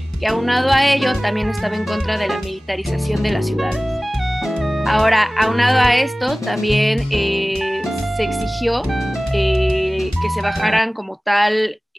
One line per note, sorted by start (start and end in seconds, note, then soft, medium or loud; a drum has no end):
0.00 0.28 D#2 medium
0.13 kick medium
0.13 ride soft
0.28 0.70 F#2 medium
0.28 0.94 C#3 medium
0.28 0.94 F#3 medium
0.28 0.94 B3 medium
0.28 0.94 E4 medium
0.28 0.94 A4 medium
0.28 hi-hat pedal medium
0.28 ride medium
0.56 ride soft
0.72 1.13 A2 medium
0.72 ride medium
0.86 snare soft
0.98 1.12 D#3 medium
0.98 1.13 G#3 medium
0.98 1.13 C#4 medium
0.98 1.13 F#4 medium
0.98 1.13 B4 medium
0.98 1.20 C#5 medium
0.98 snare soft
1.14 1.56 G#2 medium
1.14 snare soft
1.14 hi-hat pedal medium
1.14 ride medium
1.18 1.45 B4 medium
1.42 1.62 G#4 medium
1.42 kick medium
1.57 1.99 F#2 medium
1.57 1.87 A4 medium
1.57 hi-hat pedal medium
1.57 ride medium
1.72 snare soft
1.86 2.06 C#5 medium
1.86 snare soft
1.99 2.41 E2 medium
1.99 ride medium
2.04 2.29 B4 medium
2.15 snare soft
2.29 2.38 G#4 loud
2.29 snare soft
2.42 2.84 D#2 medium
2.42 hi-hat pedal medium
2.42 ride medium
2.85 3.27 C#2 medium
2.85 3.11 F3 medium
2.85 3.11 A3 medium
2.85 3.11 D4 medium
2.85 3.11 F4 medium
2.85 3.11 A4 medium
2.85 hi-hat pedal medium
2.85 ride medium
3.00 snare soft
3.14 3.51 E3 medium
3.14 3.51 G#3 medium
3.14 3.51 C#4 medium
3.14 3.51 E4 medium
3.14 3.51 G#4 medium
3.14 snare soft
3.28 3.70 G#1 medium
3.28 3.94 D#3 medium
3.28 3.94 F#3 medium
3.28 3.94 B3 medium
3.28 3.94 D#4 medium
3.28 3.95 F#4 medium
3.28 ride medium
3.59 3.77 C#5 loud
3.71 3.97 A1 medium
3.71 hi-hat pedal medium
3.71 ride medium
3.76 4.01 E5 medium
4.02 4.21 G#5 loud
4.14 4.40 B1 medium
4.14 ride medium
4.19 4.47 F#5 loud
4.41 4.96 E3 medium
4.41 4.97 G#3 medium
4.41 4.96 C#4 medium
4.41 4.97 E4 medium
4.41 4.97 G#4 medium
4.41 muted upright bass stroke soft
4.41 snare medium
4.45 4.63 E5 medium
4.56 4.98 C#2 medium
4.56 ride medium
4.61 4.86 D#5 medium
4.84 5.06 C#5 medium
4.84 snare soft
4.99 5.41 E2 medium
4.99 hi-hat pedal medium
4.99 ride medium
5.04 5.33 B4 medium
5.31 5.49 A4 medium
5.41 5.83 G#2 loud
5.41 5.84 G#3 medium
5.41 5.85 B3 medium
5.41 5.85 E4 medium
5.41 5.85 G#4 medium
5.41 5.85 B4 medium
5.41 hi-hat pedal medium
5.41 ride medium
5.48 5.72 B4 loud
5.70 6.25 A#4 medium
5.70 ride soft
5.84 6.26 A2 medium
5.84 ride medium
6.27 6.69 A#2 medium
6.27 snare medium
6.27 hi-hat pedal medium
6.42 snare medium
6.56 snare medium
6.69 7.11 C#3 loud
6.69 snare medium
6.98 kick medium
6.98 crash medium
7.13 7.54 D2 medium
7.13 7.38 F3 medium
7.13 7.38 B3 medium
7.13 7.38 E4 medium
7.13 7.39 A4 medium
7.13 7.38 C5 medium
7.55 7.97 E2 medium
7.55 hi-hat pedal medium
7.55 ride medium
7.61 7.84 A5 medium
7.83 7.97 D3 medium
7.83 7.97 G3 medium
7.83 7.97 C4 medium
7.83 7.97 F4 medium
7.83 7.97 A4 medium
7.83 7.99 F5 medium
7.83 snare medium
7.83 ride soft
7.98 8.40 G1 medium
7.98 hi-hat pedal medium
7.98 ride medium
8.03 8.67 F5 loud
8.25 8.39 D3 medium
8.25 8.40 G3 medium
8.25 8.40 C4 medium
8.25 8.40 F4 medium
8.25 8.40 A4 medium
8.41 8.83 A1 medium
8.41 ride medium
8.84 9.25 B1 medium
8.84 9.09 D3 medium
8.84 9.09 G3 medium
8.84 9.09 C4 medium
8.84 9.09 F4 medium
8.84 9.10 A4 medium
8.84 ride medium
8.89 9.13 G5 loud
8.99 snare soft
9.13 9.28 E5 medium
9.13 snare soft
9.26 9.68 C2 loud
9.26 hi-hat pedal medium
9.26 ride medium
9.31 9.95 E5 medium
9.55 ride soft
9.69 10.11 D2 medium
9.69 ride medium
9.98 snare soft
10.12 10.54 E2 medium
10.12 hi-hat pedal medium
10.12 ride medium
10.16 10.41 B5 loud
10.40 10.56 G5 loud
10.40 ride soft
10.55 10.79 F2 medium
10.55 10.79 E3 medium
10.55 10.79 A3 medium
10.55 10.79 D4 medium
10.55 10.79 G4 medium
10.55 10.79 B4 medium
10.55 hi-hat pedal medium
10.55 ride medium
10.60 10.79 G5 loud